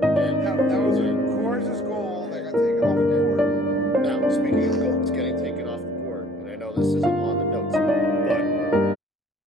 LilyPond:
<<
  \new Staff \with { instrumentName = "Upright piano" } { \time 4/4 \key g \minor \tempo 4 = 107 <ees' ees''>16 <d' d''>8. <c' c''>16 <bes bes'>16 <aes aes'>4 r4. | r8 <bes bes'>8 <d' d''>16 <bes bes'>8. <d' d''>4 <c' c''>8 <d' d''>8~ | <d' d''>2. r4 | r8 <f' f''>4~ <f' f''>16 <ees' ees''>16 <d' d''>8. <d' d''>8. bes'8 | }
  \new Staff \with { instrumentName = "Upright piano" } { \clef bass \time 4/4 \key g \minor <aes, ees c'>2.~ <aes, ees c'>8 r8 | r4 <g, d bes>2. | <f, f a>4. r2 r8 | <g, d bes>8 r2. <g, g bes>8 | }
>>